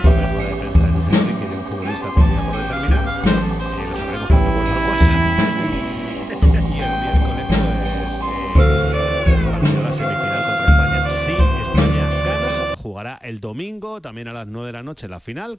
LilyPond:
<<
  \new Staff \with { instrumentName = "Harmonica" } { \time 12/8 \key a \dorian \tempo 4. = 56 g'8 r2 a''16 c'''16 a''16 gis''16 g''16 f''16 g''16 f''16 c''16 a'16 c''16 a'16 g'16 f'16 | e'2. r8 g''8 g''4. c'''8 | f''8 d''4 r8 f''4. d''8 c''8 d''4. | }
  \new Staff \with { instrumentName = "Grand piano" } { \time 12/8 \key a \dorian <g' b' cis'' e''>1. | <b g' cis'' g''>1. | <fis' a' c'' e'''>1. | }
  \new Staff \with { instrumentName = "Tonewheel organ" } { \time 12/8 \key a \dorian <b cis' g'>1. | <g b cis'>1. | <e c' fis'>1. | }
  \new Staff \with { instrumentName = "Fingered electric bass" } { \clef bass \time 12/8 \key a \dorian a,,4 e,8 a,4. a,,4. a,,4. | a,,4 e,8 a,4. a,,4. a,,4. | d,4 a,,8 d4. d,4. d,4. | }
  \new DrumStaff \with { instrumentName = "Drums" } \drummode { \time 12/8 <bd cymr>8 cymr8 <bd cymr>8 <cymr sn>8 cymr8 <cymr sn>8 <bd cymr>8 cymr8 <bd cymr>8 <cymr sn>8 cymr8 <cymr sn>8 | <bd cymr>8 cymr8 <bd cymr>8 <cymr sn>8 cymr8 cymr8 <bd cymr>8 cymr8 <bd cymr>8 <cymr sn>8 cymr8 cymr8 | <bd cymr>8 cymr8 <bd cymr>8 <cymr sn>8 cymr8 cymr8 <bd cymr>8 cymr8 <bd cymr>8 <cymr sn>8 cymr8 <cymr sn>8 | }
>>